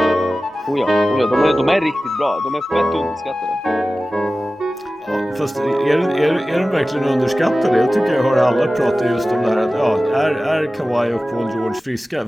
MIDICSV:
0, 0, Header, 1, 6, 480
1, 0, Start_track
1, 0, Key_signature, 4, "minor"
1, 0, Tempo, 458365
1, 1397, Time_signature, 3, 2, 24, 8
1, 3325, Tempo, 473934
1, 6205, Tempo, 460476
1, 9565, Tempo, 471328
1, 12170, End_track
2, 0, Start_track
2, 0, Title_t, "Flute"
2, 0, Program_c, 0, 73
2, 0, Note_on_c, 0, 85, 127
2, 319, Note_on_c, 0, 83, 109
2, 334, Note_off_c, 0, 85, 0
2, 430, Note_off_c, 0, 83, 0
2, 436, Note_on_c, 0, 81, 127
2, 491, Note_off_c, 0, 81, 0
2, 561, Note_on_c, 0, 80, 117
2, 660, Note_off_c, 0, 80, 0
2, 666, Note_on_c, 0, 81, 111
2, 722, Note_off_c, 0, 81, 0
2, 792, Note_on_c, 0, 83, 117
2, 900, Note_on_c, 0, 84, 127
2, 915, Note_off_c, 0, 83, 0
2, 1259, Note_off_c, 0, 84, 0
2, 1265, Note_on_c, 0, 87, 107
2, 1388, Note_off_c, 0, 87, 0
2, 1401, Note_on_c, 0, 88, 116
2, 1752, Note_off_c, 0, 88, 0
2, 1757, Note_on_c, 0, 85, 107
2, 1811, Note_off_c, 0, 85, 0
2, 1881, Note_on_c, 0, 83, 127
2, 1997, Note_off_c, 0, 83, 0
2, 2026, Note_on_c, 0, 85, 113
2, 2121, Note_off_c, 0, 85, 0
2, 2127, Note_on_c, 0, 88, 125
2, 2249, Note_on_c, 0, 87, 117
2, 2265, Note_off_c, 0, 88, 0
2, 2359, Note_on_c, 0, 85, 124
2, 2375, Note_off_c, 0, 87, 0
2, 2714, Note_off_c, 0, 85, 0
2, 2721, Note_on_c, 0, 88, 117
2, 2775, Note_off_c, 0, 88, 0
2, 2845, Note_on_c, 0, 85, 107
2, 3080, Note_on_c, 0, 81, 119
2, 3096, Note_off_c, 0, 85, 0
2, 3316, Note_on_c, 0, 80, 118
2, 3332, Note_off_c, 0, 81, 0
2, 3805, Note_on_c, 0, 78, 98
2, 3820, Note_off_c, 0, 80, 0
2, 4161, Note_on_c, 0, 81, 82
2, 4176, Note_off_c, 0, 78, 0
2, 4281, Note_off_c, 0, 81, 0
2, 4292, Note_on_c, 0, 81, 84
2, 4778, Note_on_c, 0, 80, 84
2, 4793, Note_off_c, 0, 81, 0
2, 5495, Note_off_c, 0, 80, 0
2, 5745, Note_on_c, 0, 80, 75
2, 6181, Note_off_c, 0, 80, 0
2, 6215, Note_on_c, 0, 78, 83
2, 6277, Note_off_c, 0, 78, 0
2, 6456, Note_on_c, 0, 75, 72
2, 6698, Note_on_c, 0, 76, 82
2, 6713, Note_off_c, 0, 75, 0
2, 6951, Note_on_c, 0, 81, 78
2, 6966, Note_off_c, 0, 76, 0
2, 7184, Note_on_c, 0, 80, 72
2, 7200, Note_off_c, 0, 81, 0
2, 7634, Note_off_c, 0, 80, 0
2, 7641, Note_on_c, 0, 76, 96
2, 7892, Note_on_c, 0, 78, 84
2, 7908, Note_off_c, 0, 76, 0
2, 8135, Note_on_c, 0, 80, 89
2, 8151, Note_off_c, 0, 78, 0
2, 8389, Note_on_c, 0, 84, 85
2, 8405, Note_off_c, 0, 80, 0
2, 8621, Note_on_c, 0, 85, 96
2, 8637, Note_off_c, 0, 84, 0
2, 8844, Note_off_c, 0, 85, 0
2, 8850, Note_on_c, 0, 83, 89
2, 8903, Note_off_c, 0, 83, 0
2, 8971, Note_on_c, 0, 81, 87
2, 9024, Note_off_c, 0, 81, 0
2, 9081, Note_on_c, 0, 80, 98
2, 9318, Note_off_c, 0, 80, 0
2, 9329, Note_on_c, 0, 77, 81
2, 9391, Note_off_c, 0, 77, 0
2, 9566, Note_on_c, 0, 78, 78
2, 10037, Note_off_c, 0, 78, 0
2, 10048, Note_on_c, 0, 81, 72
2, 10521, Note_off_c, 0, 81, 0
2, 10537, Note_on_c, 0, 80, 56
2, 11007, Note_off_c, 0, 80, 0
2, 11484, Note_on_c, 0, 80, 71
2, 11546, Note_off_c, 0, 80, 0
2, 11718, Note_on_c, 0, 76, 65
2, 11779, Note_off_c, 0, 76, 0
2, 11960, Note_on_c, 0, 78, 71
2, 12170, Note_off_c, 0, 78, 0
2, 12170, End_track
3, 0, Start_track
3, 0, Title_t, "Oboe"
3, 0, Program_c, 1, 68
3, 0, Note_on_c, 1, 75, 97
3, 134, Note_off_c, 1, 75, 0
3, 911, Note_on_c, 1, 75, 106
3, 1080, Note_off_c, 1, 75, 0
3, 1390, Note_on_c, 1, 73, 102
3, 1560, Note_off_c, 1, 73, 0
3, 2834, Note_on_c, 1, 73, 82
3, 3005, Note_off_c, 1, 73, 0
3, 3800, Note_on_c, 1, 73, 78
3, 3966, Note_off_c, 1, 73, 0
3, 4282, Note_on_c, 1, 73, 71
3, 4452, Note_off_c, 1, 73, 0
3, 5240, Note_on_c, 1, 72, 71
3, 5411, Note_off_c, 1, 72, 0
3, 5727, Note_on_c, 1, 73, 63
3, 5852, Note_on_c, 1, 76, 54
3, 5867, Note_off_c, 1, 73, 0
3, 5967, Note_on_c, 1, 73, 59
3, 5982, Note_off_c, 1, 76, 0
3, 6087, Note_on_c, 1, 76, 53
3, 6102, Note_off_c, 1, 73, 0
3, 6206, Note_off_c, 1, 76, 0
3, 6216, Note_on_c, 1, 73, 68
3, 6339, Note_on_c, 1, 76, 59
3, 6355, Note_off_c, 1, 73, 0
3, 6459, Note_on_c, 1, 73, 60
3, 6475, Note_off_c, 1, 76, 0
3, 6583, Note_on_c, 1, 76, 57
3, 6599, Note_off_c, 1, 73, 0
3, 6696, Note_off_c, 1, 76, 0
3, 6701, Note_on_c, 1, 73, 55
3, 6821, Note_on_c, 1, 76, 59
3, 6836, Note_off_c, 1, 73, 0
3, 6931, Note_on_c, 1, 73, 57
3, 6946, Note_off_c, 1, 76, 0
3, 7056, Note_on_c, 1, 76, 55
3, 7072, Note_off_c, 1, 73, 0
3, 7167, Note_off_c, 1, 76, 0
3, 7173, Note_on_c, 1, 72, 70
3, 7303, Note_on_c, 1, 75, 59
3, 7319, Note_off_c, 1, 72, 0
3, 7428, Note_on_c, 1, 72, 64
3, 7443, Note_off_c, 1, 75, 0
3, 7541, Note_on_c, 1, 75, 64
3, 7556, Note_off_c, 1, 72, 0
3, 7653, Note_off_c, 1, 75, 0
3, 7659, Note_on_c, 1, 72, 76
3, 7784, Note_on_c, 1, 75, 68
3, 7799, Note_off_c, 1, 72, 0
3, 7901, Note_on_c, 1, 72, 69
3, 7917, Note_off_c, 1, 75, 0
3, 8015, Note_on_c, 1, 75, 64
3, 8030, Note_off_c, 1, 72, 0
3, 8131, Note_off_c, 1, 75, 0
3, 8139, Note_on_c, 1, 72, 71
3, 8267, Note_on_c, 1, 75, 64
3, 8282, Note_off_c, 1, 72, 0
3, 8373, Note_on_c, 1, 72, 61
3, 8388, Note_off_c, 1, 75, 0
3, 8490, Note_on_c, 1, 75, 57
3, 8506, Note_off_c, 1, 72, 0
3, 8609, Note_off_c, 1, 75, 0
3, 8621, Note_on_c, 1, 80, 74
3, 8727, Note_on_c, 1, 77, 64
3, 8743, Note_off_c, 1, 80, 0
3, 8848, Note_on_c, 1, 80, 68
3, 8864, Note_off_c, 1, 77, 0
3, 8966, Note_on_c, 1, 77, 61
3, 8982, Note_off_c, 1, 80, 0
3, 9084, Note_off_c, 1, 77, 0
3, 9090, Note_on_c, 1, 80, 74
3, 9195, Note_on_c, 1, 77, 55
3, 9211, Note_off_c, 1, 80, 0
3, 9319, Note_on_c, 1, 80, 67
3, 9334, Note_off_c, 1, 77, 0
3, 9440, Note_on_c, 1, 77, 60
3, 9455, Note_off_c, 1, 80, 0
3, 9551, Note_off_c, 1, 77, 0
3, 9557, Note_on_c, 1, 69, 60
3, 9680, Note_on_c, 1, 73, 59
3, 9695, Note_off_c, 1, 69, 0
3, 9799, Note_on_c, 1, 69, 50
3, 9814, Note_off_c, 1, 73, 0
3, 9911, Note_on_c, 1, 73, 45
3, 9926, Note_off_c, 1, 69, 0
3, 10023, Note_off_c, 1, 73, 0
3, 10030, Note_on_c, 1, 76, 53
3, 10157, Note_on_c, 1, 73, 44
3, 10173, Note_off_c, 1, 76, 0
3, 10281, Note_on_c, 1, 76, 47
3, 10296, Note_off_c, 1, 73, 0
3, 10407, Note_on_c, 1, 73, 45
3, 10422, Note_off_c, 1, 76, 0
3, 10518, Note_off_c, 1, 73, 0
3, 10524, Note_on_c, 1, 76, 54
3, 10640, Note_on_c, 1, 73, 47
3, 10656, Note_off_c, 1, 76, 0
3, 10756, Note_on_c, 1, 76, 49
3, 10771, Note_off_c, 1, 73, 0
3, 10880, Note_on_c, 1, 73, 39
3, 10895, Note_off_c, 1, 76, 0
3, 11001, Note_off_c, 1, 73, 0
3, 11008, Note_on_c, 1, 75, 45
3, 11121, Note_on_c, 1, 72, 45
3, 11136, Note_off_c, 1, 75, 0
3, 11244, Note_on_c, 1, 75, 36
3, 11259, Note_off_c, 1, 72, 0
3, 11350, Note_on_c, 1, 72, 37
3, 11366, Note_off_c, 1, 75, 0
3, 11454, Note_off_c, 1, 72, 0
3, 11460, Note_on_c, 1, 76, 59
3, 11588, Note_on_c, 1, 80, 51
3, 11603, Note_off_c, 1, 76, 0
3, 11706, Note_on_c, 1, 76, 50
3, 11721, Note_off_c, 1, 80, 0
3, 11834, Note_on_c, 1, 80, 50
3, 11850, Note_off_c, 1, 76, 0
3, 11950, Note_on_c, 1, 76, 57
3, 11966, Note_off_c, 1, 80, 0
3, 12069, Note_on_c, 1, 80, 49
3, 12085, Note_off_c, 1, 76, 0
3, 12170, Note_off_c, 1, 80, 0
3, 12170, End_track
4, 0, Start_track
4, 0, Title_t, "French horn"
4, 0, Program_c, 2, 60
4, 0, Note_on_c, 2, 57, 105
4, 132, Note_off_c, 2, 57, 0
4, 929, Note_on_c, 2, 56, 100
4, 1092, Note_off_c, 2, 56, 0
4, 1402, Note_on_c, 2, 56, 97
4, 1568, Note_off_c, 2, 56, 0
4, 2842, Note_on_c, 2, 56, 82
4, 3010, Note_off_c, 2, 56, 0
4, 3810, Note_on_c, 2, 57, 84
4, 3973, Note_off_c, 2, 57, 0
4, 4278, Note_on_c, 2, 56, 69
4, 4449, Note_off_c, 2, 56, 0
4, 5245, Note_on_c, 2, 56, 65
4, 5414, Note_off_c, 2, 56, 0
4, 5738, Note_on_c, 2, 68, 88
4, 6201, Note_on_c, 2, 66, 89
4, 6216, Note_off_c, 2, 68, 0
4, 6446, Note_off_c, 2, 66, 0
4, 6451, Note_on_c, 2, 63, 91
4, 6559, Note_off_c, 2, 63, 0
4, 6688, Note_on_c, 2, 64, 88
4, 6796, Note_off_c, 2, 64, 0
4, 6939, Note_on_c, 2, 69, 80
4, 7045, Note_off_c, 2, 69, 0
4, 7174, Note_on_c, 2, 68, 92
4, 7657, Note_on_c, 2, 64, 110
4, 7673, Note_off_c, 2, 68, 0
4, 7897, Note_on_c, 2, 66, 107
4, 7913, Note_off_c, 2, 64, 0
4, 8130, Note_on_c, 2, 68, 105
4, 8145, Note_off_c, 2, 66, 0
4, 8369, Note_off_c, 2, 68, 0
4, 8381, Note_on_c, 2, 72, 106
4, 8609, Note_off_c, 2, 72, 0
4, 8614, Note_on_c, 2, 73, 115
4, 8720, Note_off_c, 2, 73, 0
4, 8861, Note_on_c, 2, 71, 95
4, 8911, Note_off_c, 2, 71, 0
4, 8971, Note_on_c, 2, 69, 90
4, 9084, Note_on_c, 2, 68, 105
4, 9100, Note_off_c, 2, 69, 0
4, 9322, Note_on_c, 2, 65, 100
4, 9337, Note_off_c, 2, 68, 0
4, 9575, Note_on_c, 2, 66, 89
4, 9590, Note_off_c, 2, 65, 0
4, 10061, Note_on_c, 2, 69, 88
4, 10076, Note_off_c, 2, 66, 0
4, 10541, Note_on_c, 2, 68, 66
4, 10556, Note_off_c, 2, 69, 0
4, 11019, Note_off_c, 2, 68, 0
4, 11485, Note_on_c, 2, 68, 77
4, 11710, Note_off_c, 2, 68, 0
4, 11721, Note_on_c, 2, 64, 65
4, 11954, Note_off_c, 2, 64, 0
4, 11960, Note_on_c, 2, 66, 78
4, 12170, Note_off_c, 2, 66, 0
4, 12170, End_track
5, 0, Start_track
5, 0, Title_t, "Clarinet"
5, 0, Program_c, 3, 71
5, 0, Note_on_c, 3, 63, 95
5, 134, Note_off_c, 3, 63, 0
5, 913, Note_on_c, 3, 63, 97
5, 1081, Note_off_c, 3, 63, 0
5, 1389, Note_on_c, 3, 64, 90
5, 1559, Note_off_c, 3, 64, 0
5, 2832, Note_on_c, 3, 64, 74
5, 3003, Note_off_c, 3, 64, 0
5, 3802, Note_on_c, 3, 63, 75
5, 3968, Note_off_c, 3, 63, 0
5, 4279, Note_on_c, 3, 64, 68
5, 4449, Note_off_c, 3, 64, 0
5, 4766, Note_on_c, 3, 66, 92
5, 4875, Note_off_c, 3, 66, 0
5, 5016, Note_on_c, 3, 64, 67
5, 5122, Note_off_c, 3, 64, 0
5, 5247, Note_on_c, 3, 63, 80
5, 5491, Note_on_c, 3, 61, 66
5, 5506, Note_off_c, 3, 63, 0
5, 5720, Note_off_c, 3, 61, 0
5, 5726, Note_on_c, 3, 64, 83
5, 6215, Note_on_c, 3, 61, 75
5, 6231, Note_off_c, 3, 64, 0
5, 6690, Note_off_c, 3, 61, 0
5, 6696, Note_on_c, 3, 56, 64
5, 7162, Note_off_c, 3, 56, 0
5, 7180, Note_on_c, 3, 60, 82
5, 8114, Note_off_c, 3, 60, 0
5, 8133, Note_on_c, 3, 63, 81
5, 8618, Note_on_c, 3, 56, 81
5, 8634, Note_off_c, 3, 63, 0
5, 9559, Note_off_c, 3, 56, 0
5, 9565, Note_on_c, 3, 57, 74
5, 10037, Note_off_c, 3, 57, 0
5, 10053, Note_on_c, 3, 61, 65
5, 11234, Note_off_c, 3, 61, 0
5, 11494, Note_on_c, 3, 64, 69
5, 12170, Note_off_c, 3, 64, 0
5, 12170, End_track
6, 0, Start_track
6, 0, Title_t, "Bassoon"
6, 0, Program_c, 4, 70
6, 0, Note_on_c, 4, 42, 107
6, 362, Note_off_c, 4, 42, 0
6, 914, Note_on_c, 4, 44, 98
6, 1315, Note_off_c, 4, 44, 0
6, 1404, Note_on_c, 4, 37, 112
6, 1801, Note_off_c, 4, 37, 0
6, 2834, Note_on_c, 4, 40, 96
6, 3241, Note_off_c, 4, 40, 0
6, 3809, Note_on_c, 4, 42, 76
6, 4204, Note_off_c, 4, 42, 0
6, 4280, Note_on_c, 4, 44, 82
6, 4686, Note_off_c, 4, 44, 0
6, 5242, Note_on_c, 4, 44, 77
6, 5647, Note_off_c, 4, 44, 0
6, 5725, Note_on_c, 4, 49, 80
6, 6148, Note_off_c, 4, 49, 0
6, 6200, Note_on_c, 4, 49, 71
6, 6629, Note_off_c, 4, 49, 0
6, 6696, Note_on_c, 4, 49, 65
6, 7115, Note_off_c, 4, 49, 0
6, 7171, Note_on_c, 4, 48, 87
6, 7591, Note_off_c, 4, 48, 0
6, 7651, Note_on_c, 4, 48, 80
6, 8073, Note_off_c, 4, 48, 0
6, 8129, Note_on_c, 4, 48, 83
6, 8552, Note_off_c, 4, 48, 0
6, 8606, Note_on_c, 4, 47, 88
6, 9029, Note_off_c, 4, 47, 0
6, 9093, Note_on_c, 4, 47, 80
6, 9513, Note_off_c, 4, 47, 0
6, 9556, Note_on_c, 4, 45, 67
6, 9985, Note_off_c, 4, 45, 0
6, 10050, Note_on_c, 4, 44, 65
6, 10475, Note_off_c, 4, 44, 0
6, 10531, Note_on_c, 4, 44, 56
6, 10957, Note_off_c, 4, 44, 0
6, 11012, Note_on_c, 4, 44, 54
6, 11437, Note_off_c, 4, 44, 0
6, 11495, Note_on_c, 4, 49, 65
6, 11890, Note_off_c, 4, 49, 0
6, 12170, End_track
0, 0, End_of_file